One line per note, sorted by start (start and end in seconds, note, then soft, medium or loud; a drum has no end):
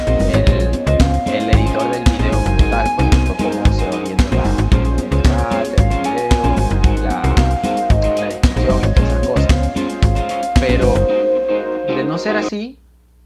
0.00 0.36 D#5 loud
0.07 0.16 A#1 medium
0.07 0.19 G#3 medium
0.07 0.36 C4 medium
0.07 0.36 D#4 medium
0.07 0.19 D#4 medium
0.07 0.36 F#4 medium
0.07 0.20 F#4 medium
0.07 0.36 A#4 medium
0.07 0.20 C5 medium
0.07 closed hi-hat medium
0.07 muted conga soft
0.07 high conga medium
0.19 0.30 F#1 medium
0.19 muted clean electric guitar stroke soft
0.19 open hi-hat medium
0.19 low conga medium
0.33 0.43 G#1 loud
0.33 0.87 C#5 loud
0.33 muted clean electric guitar stroke medium
0.33 closed hi-hat medium
0.46 0.75 A#1 loud
0.46 0.63 G#3 medium
0.46 0.75 C#4 medium
0.46 0.60 C#4 medium
0.46 0.76 F4 medium
0.46 0.59 F4 loud
0.46 0.76 G#4 medium
0.46 0.76 C5 medium
0.46 0.58 C5 loud
0.46 kick loud
0.46 closed hi-hat medium
0.46 low conga medium
0.60 muted clean electric guitar stroke soft
0.60 closed hi-hat soft
0.73 muted clean electric guitar stroke soft
0.73 closed hi-hat medium
0.73 high conga medium
0.86 0.96 C#2 loud
0.86 0.99 G#3 medium
0.86 1.15 C#4 medium
0.86 0.99 C#4 medium
0.86 1.15 F4 medium
0.86 1.00 F4 medium
0.86 1.16 G#4 medium
0.86 0.99 C5 medium
0.86 1.16 C5 medium
0.86 1.03 D#5 medium
0.86 closed hi-hat medium
0.99 1.18 C#2 loud
0.99 1.55 F5 loud
0.99 muted clean electric guitar stroke soft
0.99 kick loud
0.99 snare loud
0.99 clap loud
0.99 muted conga soft
0.99 high conga medium
1.13 muted clean electric guitar stroke soft
1.13 closed hi-hat medium
1.26 1.42 G#3 medium
1.26 1.93 C#4 medium
1.26 1.40 C#4 loud
1.26 1.93 F4 medium
1.26 1.39 F4 loud
1.26 1.93 G#4 medium
1.26 1.93 C5 medium
1.26 1.39 C5 loud
1.26 closed hi-hat medium
1.26 high conga medium
1.26 low conga medium
1.40 muted clean electric guitar stroke medium
1.40 closed hi-hat medium
1.53 1.71 G#1 loud
1.53 2.33 G#5 loud
1.53 muted clean electric guitar stroke soft
1.53 kick loud
1.53 closed hi-hat medium
1.53 muted conga soft
1.66 1.78 G#3 medium
1.66 1.79 C#4 medium
1.66 1.79 F4 medium
1.66 1.81 C5 loud
1.66 closed hi-hat medium
1.79 1.92 G#3 medium
1.79 1.93 C#4 medium
1.79 1.92 F4 medium
1.79 1.92 C#5 medium
1.79 closed hi-hat medium
1.93 muted clean electric guitar stroke soft
1.93 closed hi-hat medium
2.06 muted clean electric guitar stroke soft
2.06 kick loud
2.06 snare loud
2.06 clap loud
2.06 muted conga soft
2.19 2.29 A#1 medium
2.19 2.31 G#3 medium
2.19 2.33 C#4 medium
2.19 2.33 F4 medium
2.19 2.33 G#4 medium
2.19 2.33 C5 medium
2.19 2.33 D#5 medium
2.19 closed hi-hat medium
2.19 muted conga soft
2.19 high conga medium
2.32 2.42 G#1 medium
2.32 2.86 D#4 medium
2.32 2.86 F#4 medium
2.32 2.86 A#4 medium
2.32 2.86 C5 medium
2.32 4.42 G#5 loud
2.32 muted clean electric guitar stroke soft
2.32 open hi-hat medium
2.32 low conga medium
2.46 2.61 F#1 medium
2.46 muted clean electric guitar stroke soft
2.46 closed hi-hat medium
2.59 2.87 G#1 medium
2.59 2.75 G#3 medium
2.59 2.72 D#4 loud
2.59 2.72 F#4 medium
2.59 2.71 C5 medium
2.59 kick loud
2.59 closed hi-hat medium
2.59 low conga medium
2.72 muted clean electric guitar stroke soft
2.72 closed hi-hat medium
2.72 muted conga soft
2.85 muted clean electric guitar stroke soft
2.85 closed hi-hat medium
2.85 high conga medium
2.99 3.08 C2 loud
2.99 3.11 G#3 medium
2.99 3.27 D#4 loud
2.99 3.11 D#4 medium
2.99 3.28 F#4 medium
2.99 3.12 F#4 medium
2.99 3.28 A#4 medium
2.99 3.12 C5 medium
2.99 3.28 C5 loud
2.99 closed hi-hat medium
3.12 3.31 C2 loud
3.12 muted clean electric guitar stroke soft
3.12 kick loud
3.12 snare loud
3.12 clap loud
3.12 high conga medium
3.26 muted clean electric guitar stroke soft
3.26 closed hi-hat medium
3.39 3.55 G#3 loud
3.39 4.05 D#4 loud
3.39 3.52 D#4 loud
3.39 4.06 F#4 medium
3.39 3.52 F#4 loud
3.39 4.06 A#4 medium
3.39 4.06 C5 loud
3.39 3.51 C5 loud
3.39 closed hi-hat medium
3.39 high conga medium
3.39 low conga medium
3.52 muted clean electric guitar stroke soft
3.52 closed hi-hat medium
3.65 3.84 G#1 loud
3.65 muted clean electric guitar stroke soft
3.65 kick loud
3.65 closed hi-hat loud
3.79 3.90 G#3 medium
3.79 3.91 D#4 medium
3.79 3.92 F#4 medium
3.79 3.93 C5 medium
3.79 closed hi-hat medium
3.92 4.05 G#3 medium
3.92 4.05 D#4 medium
3.92 4.05 F#4 medium
3.92 4.05 D#5 medium
3.92 closed hi-hat medium
4.05 muted clean electric guitar stroke soft
4.05 closed hi-hat medium
4.18 muted clean electric guitar stroke soft
4.18 kick loud
4.18 snare loud
4.18 clap medium
4.18 muted conga soft
4.32 4.41 A#1 medium
4.32 4.44 G#3 medium
4.32 4.60 D#4 loud
4.32 4.44 D#4 medium
4.32 4.60 F#4 medium
4.32 4.45 F#4 medium
4.32 4.61 A#4 medium
4.32 4.45 C5 medium
4.32 4.61 C5 loud
4.32 closed hi-hat medium
4.32 muted conga soft
4.32 high conga medium
4.44 4.54 F#1 medium
4.44 muted clean electric guitar stroke soft
4.44 open hi-hat medium
4.44 low conga medium
4.58 4.68 G#1 loud
4.58 muted clean electric guitar stroke soft
4.58 closed hi-hat medium
4.71 4.99 A#1 loud
4.71 4.88 G#3 medium
4.71 5.00 C#4 medium
4.71 4.85 C#4 medium
4.71 5.00 F4 medium
4.71 4.84 F4 loud
4.71 5.00 G#4 medium
4.71 5.00 C5 loud
4.71 4.84 C5 loud
4.71 kick loud
4.71 closed hi-hat medium
4.71 low conga medium
4.85 muted clean electric guitar stroke medium
4.85 closed hi-hat soft
4.98 muted clean electric guitar stroke soft
4.98 closed hi-hat medium
4.98 high conga medium
5.11 5.21 C#2 medium
5.11 5.23 G#3 medium
5.11 5.40 C#4 medium
5.11 5.24 C#4 medium
5.11 5.40 F4 medium
5.11 5.24 F4 medium
5.11 5.40 G#4 medium
5.11 5.24 C5 medium
5.11 5.40 C5 medium
5.11 closed hi-hat medium
5.24 5.43 C#2 loud
5.24 5.75 C#5 loud
5.24 muted clean electric guitar stroke soft
5.24 kick loud
5.24 snare loud
5.24 clap loud
5.24 muted conga soft
5.24 high conga medium
5.38 muted clean electric guitar stroke soft
5.38 closed hi-hat medium
5.38 muted conga soft
5.50 5.67 G#3 medium
5.50 6.18 C#4 medium
5.50 5.64 C#4 medium
5.50 6.18 F4 medium
5.50 5.64 F4 medium
5.50 6.18 G#4 medium
5.50 5.63 C5 loud
5.50 6.18 C#5 medium
5.50 closed hi-hat medium
5.50 high conga medium
5.50 low conga medium
5.64 muted clean electric guitar stroke soft
5.64 closed hi-hat medium
5.77 5.96 G#1 loud
5.77 6.07 F5 loud
5.77 muted clean electric guitar stroke soft
5.77 kick loud
5.77 closed hi-hat loud
5.90 6.02 G#3 medium
5.90 6.03 C#4 medium
5.90 6.04 F4 medium
5.90 6.05 C5 medium
5.90 closed hi-hat medium
5.90 muted conga soft
6.04 6.17 G#3 medium
6.04 6.17 C#4 medium
6.04 6.17 F4 medium
6.04 6.17 C#5 medium
6.04 6.86 G#5 loud
6.04 closed hi-hat medium
6.17 muted clean electric guitar stroke soft
6.17 closed hi-hat medium
6.30 muted clean electric guitar stroke soft
6.30 kick loud
6.30 snare loud
6.30 clap loud
6.43 6.53 A#1 medium
6.43 6.56 G#3 medium
6.43 6.57 C#4 medium
6.43 6.57 F4 medium
6.43 6.58 G#4 medium
6.43 6.57 C5 medium
6.43 closed hi-hat medium
6.43 muted conga soft
6.43 high conga medium
6.56 6.67 G#1 medium
6.56 7.11 D#4 medium
6.56 7.11 F#4 medium
6.56 7.11 A#4 medium
6.56 7.11 C5 medium
6.56 muted clean electric guitar stroke soft
6.56 open hi-hat medium
6.56 low conga medium
6.70 6.86 F#1 medium
6.70 muted clean electric guitar stroke soft
6.70 closed hi-hat medium
6.83 7.12 G#1 loud
6.83 7.00 G#3 medium
6.83 6.97 D#4 medium
6.83 6.96 F#4 medium
6.83 6.96 C5 medium
6.83 7.37 F#5 loud
6.83 kick loud
6.83 closed hi-hat medium
6.83 low conga medium
6.97 muted clean electric guitar stroke medium
6.97 closed hi-hat soft
6.97 muted conga soft
7.10 muted clean electric guitar stroke soft
7.10 closed hi-hat medium
7.10 high conga medium
7.23 7.33 C2 medium
7.23 7.36 G#3 medium
7.23 7.52 D#4 medium
7.23 7.36 D#4 medium
7.23 7.52 F#4 medium
7.23 7.37 F#4 medium
7.23 7.53 A#4 medium
7.23 7.36 C5 medium
7.23 7.53 C5 medium
7.23 closed hi-hat medium
7.37 7.55 C2 loud
7.37 7.92 F5 loud
7.37 muted clean electric guitar stroke soft
7.37 kick loud
7.37 snare loud
7.37 clap loud
7.37 muted conga soft
7.37 high conga medium
7.50 muted clean electric guitar stroke soft
7.50 closed hi-hat medium
7.63 7.80 G#3 loud
7.63 8.30 D#4 medium
7.63 7.77 D#4 medium
7.63 8.30 F#4 medium
7.63 7.77 F#4 loud
7.63 8.30 A#4 medium
7.63 8.31 C5 medium
7.63 7.76 C5 loud
7.63 closed hi-hat medium
7.63 high conga medium
7.63 low conga medium
7.77 muted clean electric guitar stroke medium
7.77 closed hi-hat medium
7.90 8.09 G#1 loud
7.90 8.43 D#5 loud
7.90 muted clean electric guitar stroke soft
7.90 kick loud
7.90 closed hi-hat loud
7.90 muted conga soft
8.03 8.15 G#3 medium
8.03 8.16 D#4 medium
8.03 8.16 F#4 medium
8.03 8.18 C5 medium
8.03 closed hi-hat medium
8.16 8.29 G#3 medium
8.16 8.30 D#4 medium
8.16 8.29 F#4 medium
8.16 8.30 D#5 medium
8.16 closed hi-hat medium
8.30 muted clean electric guitar stroke medium
8.30 closed hi-hat medium
8.43 8.80 D#5 loud
8.43 muted clean electric guitar stroke soft
8.43 kick loud
8.43 snare loud
8.43 clap medium
8.43 muted conga soft
8.56 8.66 A#1 medium
8.56 8.68 G#3 medium
8.56 8.85 D#4 medium
8.56 8.69 D#4 medium
8.56 8.85 F#4 medium
8.56 8.69 F#4 medium
8.56 8.85 A#4 medium
8.56 8.70 C5 medium
8.56 8.85 C5 medium
8.56 closed hi-hat medium
8.56 muted conga soft
8.56 high conga medium
8.69 8.79 F#1 medium
8.69 muted clean electric guitar stroke soft
8.69 open hi-hat medium
8.69 low conga medium
8.83 8.92 G#1 loud
8.83 9.39 C#5 loud
8.83 muted clean electric guitar stroke soft
8.83 closed hi-hat medium
8.96 9.24 A#1 medium
8.96 9.12 G#3 medium
8.96 9.25 C#4 medium
8.96 9.10 C#4 medium
8.96 9.25 F4 medium
8.96 9.09 F4 medium
8.96 9.25 G#4 medium
8.96 9.25 C5 medium
8.96 9.09 C5 loud
8.96 kick loud
8.96 closed hi-hat medium
8.96 low conga medium
9.10 muted clean electric guitar stroke soft
9.10 closed hi-hat medium
9.10 muted conga soft
9.23 muted clean electric guitar stroke soft
9.23 closed hi-hat medium
9.23 high conga medium
9.36 9.45 C#2 loud
9.36 9.48 G#3 medium
9.36 9.65 C#4 medium
9.36 9.48 C#4 medium
9.36 9.65 F4 medium
9.36 9.49 F4 medium
9.36 9.65 G#4 medium
9.36 9.49 C5 medium
9.36 9.65 C5 medium
9.36 9.50 D#5 loud
9.36 closed hi-hat medium
9.49 9.68 C#2 medium
9.49 10.00 F5 loud
9.49 muted clean electric guitar stroke soft
9.49 kick loud
9.49 snare loud
9.49 clap loud
9.49 high conga medium
9.62 muted clean electric guitar stroke soft
9.62 closed hi-hat medium
9.75 9.92 G#3 medium
9.75 10.43 C#4 medium
9.75 9.89 C#4 loud
9.75 10.43 F4 medium
9.75 9.89 F4 loud
9.75 10.43 G#4 medium
9.75 10.43 C5 medium
9.75 9.88 C5 loud
9.75 closed hi-hat medium
9.75 high conga medium
9.75 low conga medium
9.89 muted clean electric guitar stroke soft
9.89 closed hi-hat medium
10.02 10.21 G#1 loud
10.02 10.85 F5 loud
10.02 muted clean electric guitar stroke soft
10.02 kick loud
10.02 closed hi-hat loud
10.02 muted conga soft
10.15 10.28 G#3 medium
10.15 10.28 C#4 medium
10.15 10.29 F4 medium
10.15 10.30 C5 medium
10.15 closed hi-hat medium
10.15 muted conga soft
10.29 10.42 G#3 medium
10.29 10.42 C#4 medium
10.29 10.42 F4 medium
10.29 10.42 C#5 medium
10.29 closed hi-hat medium
10.42 muted clean electric guitar stroke medium
10.42 closed hi-hat medium
10.55 muted clean electric guitar stroke soft
10.55 kick loud
10.55 snare loud
10.55 clap medium
10.69 10.78 A#1 medium
10.69 10.81 G#3 medium
10.69 10.82 C#4 medium
10.69 10.82 F4 medium
10.69 10.83 F4 medium
10.69 10.83 G#4 medium
10.69 10.82 C5 medium
10.69 10.83 D#5 medium
10.69 closed hi-hat medium
10.69 muted conga soft
10.69 high conga medium
10.81 10.91 G#1 medium
10.81 11.35 D#4 medium
10.81 11.35 F#4 medium
10.81 11.36 A#4 medium
10.81 11.36 C5 medium
10.81 12.49 C5 loud
10.81 muted clean electric guitar stroke soft
10.81 open hi-hat medium
10.81 low conga medium
10.95 11.05 F#1 medium
10.95 muted clean electric guitar stroke medium
10.95 closed hi-hat medium
11.09 11.25 G#3 medium
11.09 11.22 D#4 medium
11.09 11.22 F#4 medium
11.09 11.21 C5 medium
11.22 muted clean electric guitar stroke soft
11.36 muted clean electric guitar stroke soft
11.48 11.60 G#3 medium
11.48 11.77 D#4 loud
11.48 11.61 D#4 medium
11.48 11.77 F#4 medium
11.48 11.61 F#4 medium
11.48 11.77 A#4 medium
11.48 11.61 C5 medium
11.48 11.77 C5 loud
11.62 muted clean electric guitar stroke medium
11.75 muted clean electric guitar stroke soft
11.88 12.04 G#3 medium
11.88 12.49 D#4 loud
11.88 12.02 D#4 medium
11.88 12.49 F#4 medium
11.88 12.01 F#4 loud
11.88 12.49 A#4 medium
11.88 12.49 C5 loud
11.88 12.00 C5 loud
12.01 muted clean electric guitar stroke medium
12.15 muted clean electric guitar stroke soft
12.28 12.40 G#3 medium
12.28 12.41 D#4 medium
12.28 12.41 F#4 medium
12.28 12.43 C5 medium
12.41 12.49 G#3 medium
12.41 12.49 D#4 medium
12.41 12.49 F#4 medium
12.41 12.49 D#5 medium